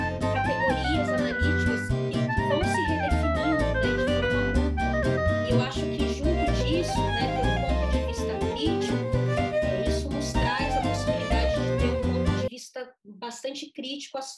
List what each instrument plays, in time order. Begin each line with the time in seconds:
Already playing: upright bass F1, steel-string acoustic guitar F3 C4
0.00 steel-string acoustic guitar D#4 A4, clarinet A5
0.11 clarinet C5
0.20 upright bass G1, steel-string acoustic guitar F3 C4 D#4 A4, clarinet D#5
0.36 clarinet G5
0.44 upright bass A1, steel-string acoustic guitar F3 C4 D#4 A4, clarinet A5
0.60 clarinet A#5
0.68 upright bass C2, steel-string acoustic guitar F3 C4 D#4 A4, clarinet G5
0.84 clarinet F#5
0.93 upright bass G2, steel-string acoustic guitar D3 F3 B3 D4 G4, clarinet F5
1.07 clarinet D#5
1.16 upright bass D#2, steel-string acoustic guitar D3 F3 B3 D4 G4, clarinet D5
1.30 clarinet B4, muted upright bass stroke
1.40 upright bass F2, steel-string acoustic guitar D3 F3 B3 D4 G4
1.65 upright bass G2, steel-string acoustic guitar D3 F3 B3 D4 G4
1.89 upright bass C3, steel-string acoustic guitar C3 G3 A#3 D#4 G4
2.13 upright bass A#2, steel-string acoustic guitar C3 G3 A#3 D#4 G4
2.29 clarinet A5
2.37 upright bass G#2, steel-string acoustic guitar C3 G3 A#3 D#4 G4, clarinet A#5
2.52 clarinet D5
2.61 upright bass G2, steel-string acoustic guitar C3 G3 A#3 D#4 G4, clarinet G5
2.74 clarinet A#5
2.85 upright bass F2, steel-string acoustic guitar F3 D#4, clarinet A5
2.89 steel-string acoustic guitar C4 A4
3.00 clarinet G5
3.09 upright bass D#2, steel-string acoustic guitar F3 C4 D#4 A4, clarinet F5
3.23 clarinet E5
3.35 upright bass C2, steel-string acoustic guitar F3 C4 D#4 A4, clarinet D#5
3.44 clarinet F5
3.52 clarinet D#5
3.58 upright bass A1, steel-string acoustic guitar F3 C4 D#4 A4, clarinet D5
3.74 clarinet C5
3.83 upright bass G1, steel-string acoustic guitar D3 F3 B3 D4 G4, clarinet B4
3.98 clarinet C5
4.07 upright bass F1, steel-string acoustic guitar D3 F3 B3 D4 G4, clarinet D5
4.22 clarinet B4
4.30 upright bass G1, steel-string acoustic guitar D3 F3 B3 D4 G4
4.54 upright bass D2, steel-string acoustic guitar D3 F3 B3 D4 G4
4.78 upright bass C2, steel-string acoustic guitar C3 G3 A#3 D#4 G4, clarinet G5
4.93 clarinet D#5
5.03 upright bass F2, steel-string acoustic guitar C3 G3 A#3 D#4 G4, clarinet C5
5.17 clarinet D#5
5.26 upright bass G2, steel-string acoustic guitar C3 G3 A#3 D#4 G4
5.49 upright bass A#2, steel-string acoustic guitar C3 G3 A#3 D#4 G4
5.64 muted upright bass stroke
5.74 upright bass D#2, steel-string acoustic guitar C3 G3 A#3 D#4 G4
5.98 upright bass D2, steel-string acoustic guitar C3 G3 A#3 D#4 G4
6.22 upright bass C2, steel-string acoustic guitar C3 G3 A#3 D#4 G4, violin D#5
6.35 violin F5
6.46 upright bass A#1, steel-string acoustic guitar C3 G3 A#3 D#4 G4, violin D5
6.60 violin B4
6.70 upright bass G#1, steel-string acoustic guitar D#3 G3 C4 D#4 G#4, violin C5
6.80 violin D#5
6.88 violin G5
6.95 upright bass G1, steel-string acoustic guitar D#3 G3 C4 D#4 G#4, violin A#5
7.09 violin G#5
7.19 upright bass G#1, steel-string acoustic guitar D#3 G3 C4 D#4 G#4, violin G5
7.28 violin F5
7.36 violin G5
7.42 upright bass A#1, steel-string acoustic guitar D#3 G3 C4 D#4 G#4, violin G#5
7.56 violin F5
7.67 upright bass C2, steel-string acoustic guitar F3 C4 D#4 A4, violin D#5
7.82 violin D5
7.92 upright bass D2, steel-string acoustic guitar F3 C4 D#4 A4, violin C5
8.07 violin A#4
8.17 upright bass D#2, steel-string acoustic guitar F3 C4 D#4 A4, violin A4
8.32 violin G4
8.41 upright bass F2, steel-string acoustic guitar F3 C4 D#4 A4, violin A4
8.50 violin A#4, muted upright bass stroke
8.58 violin A4
8.65 upright bass G2, steel-string acoustic guitar D3 F3 B3 D4 G4, violin G4
8.81 violin G#4
8.88 upright bass A#2, steel-string acoustic guitar D3 F3 B3 D4 G4
8.92 violin B4
9.03 violin C5
9.12 upright bass B2, steel-string acoustic guitar D3 F3 B3 D4 G4, violin B4
9.28 violin D5
9.36 upright bass G2, steel-string acoustic guitar D3 F3 B3 D4 G4, violin F5
9.51 violin D#5, muted upright bass stroke
9.62 upright bass D#2, steel-string acoustic guitar C3 G3 A#3 D#4 G4
9.76 muted upright bass stroke
9.86 upright bass D2, steel-string acoustic guitar C3 G3 A#3 D#4 G4
10.11 upright bass C2, steel-string acoustic guitar C3 G3 A#3 D#4 G4
10.34 upright bass A#1, steel-string acoustic guitar C3 G3 A#3 D#4 G4, violin A#5
10.47 violin G#5
10.57 upright bass F1, steel-string acoustic guitar F3 C4 D#4 A4, violin A5
10.70 violin G5
10.82 upright bass G1, steel-string acoustic guitar F3 C4 D#4 A4, violin F5
10.97 violin D5
11.06 upright bass A1, steel-string acoustic guitar F3 C4 D#4 A4, violin D#5
11.19 violin D5
11.30 upright bass C2, steel-string acoustic guitar F3 C4 D#4 A4, violin F5
11.43 violin D#5
11.54 upright bass B1, steel-string acoustic guitar D3 F3 B3 D4 G4, violin D5
11.65 violin C5
11.77 upright bass D#2, steel-string acoustic guitar D3 F3 B3 D4 G4, violin C#5
11.90 violin C5
12.00 upright bass F2, steel-string acoustic guitar D3 F3 B3 D4 G4, violin B4
12.15 violin C5
12.25 upright bass G2, steel-string acoustic guitar D3 F3 B3 D4 G4, violin D5
12.40 violin C5